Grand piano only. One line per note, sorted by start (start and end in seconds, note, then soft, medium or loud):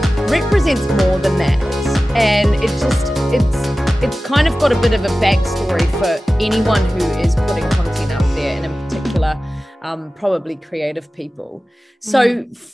0.17 0.26 D#4 loud
0.17 0.26 F#4 medium
0.17 0.26 G#4 medium
0.17 0.26 C#5 loud
0.28 0.45 D#4 medium
0.28 0.44 F#4 medium
0.28 0.45 G#4 medium
0.28 0.44 D#5 medium
0.52 0.86 C#4 medium
0.52 0.86 F4 medium
0.52 0.86 G#4 medium
0.52 0.86 B4 medium
0.89 1.21 C#4 medium
0.89 1.21 F4 medium
0.89 1.21 G#4 medium
0.89 1.21 B4 medium
1.24 1.58 C#4 medium
1.24 1.58 F4 medium
1.24 1.58 G#4 medium
1.24 1.58 A#4 medium
1.61 1.76 C#4 medium
1.61 1.76 F4 medium
1.61 1.76 G#4 medium
1.61 1.76 B4 medium
1.85 1.94 C#4 medium
1.85 1.94 F4 medium
1.85 1.94 G#4 medium
1.85 1.94 C#5 medium
2.09 2.24 C#4 medium
2.09 2.24 F4 medium
2.09 2.24 G#4 medium
2.09 2.24 B4 medium
2.44 2.78 C#4 medium
2.44 2.78 F4 medium
2.44 2.78 G#4 medium
2.44 2.78 B4 medium
2.81 3.13 C#4 medium
2.81 3.13 F4 medium
2.81 3.13 G#4 medium
2.81 3.13 B4 medium
3.16 3.50 C#4 medium
3.16 3.50 F4 medium
3.16 3.50 G#4 medium
3.16 3.50 A#4 medium
3.53 3.68 C#4 medium
3.53 3.68 F4 medium
3.53 3.68 G#4 medium
3.53 3.68 B4 loud
3.77 3.86 C#4 medium
3.77 3.86 F4 medium
3.77 3.86 G#4 medium
3.77 3.86 C#5 medium
4.01 4.11 C#4 medium
4.01 4.11 F4 medium
4.01 4.11 G#4 medium
4.01 4.11 B4 medium
4.36 4.70 F4 medium
4.36 4.70 F#4 medium
4.36 4.70 G#4 medium
4.36 4.70 A#4 medium
4.73 5.05 F4 medium
4.73 5.05 F#4 medium
4.73 5.05 G#4 medium
4.73 5.05 A#4 medium
5.08 5.42 F4 medium
5.08 5.42 F#4 medium
5.08 5.42 G#4 medium
5.08 5.42 A#4 medium
5.45 5.60 F4 medium
5.45 5.60 F#4 medium
5.45 5.60 G#4 medium
5.45 5.60 A#4 loud
5.69 5.78 F4 medium
5.69 5.78 F#4 medium
5.69 5.78 G#4 medium
5.69 5.78 C#5 medium
5.93 6.03 F4 medium
5.93 6.03 F#4 medium
5.93 6.03 G#4 medium
5.93 6.03 A#4 medium
6.28 6.62 D#4 medium
6.28 6.62 F#4 medium
6.28 6.62 G#4 medium
6.28 6.62 B4 medium
6.65 6.97 D#4 medium
6.65 6.97 F#4 medium
6.65 6.97 G#4 medium
6.65 6.97 B4 medium
7.00 7.34 D#4 medium
7.00 7.34 F#4 medium
7.00 7.34 G#4 medium
7.00 7.34 A#4 medium
7.37 7.52 D#4 medium
7.37 7.52 F#4 medium
7.37 7.52 G#4 medium
7.37 7.52 B4 loud
7.61 7.70 D#4 medium
7.61 7.70 F#4 medium
7.61 7.70 G#4 medium
7.61 7.70 C#5 medium
7.85 8.00 D#4 medium
7.85 8.00 F#4 medium
7.85 8.00 G#4 medium
7.85 8.00 B4 medium
8.20 11.87 C#4 medium
8.20 11.87 F4 medium
8.20 11.87 G#4 medium
8.20 11.87 B4 medium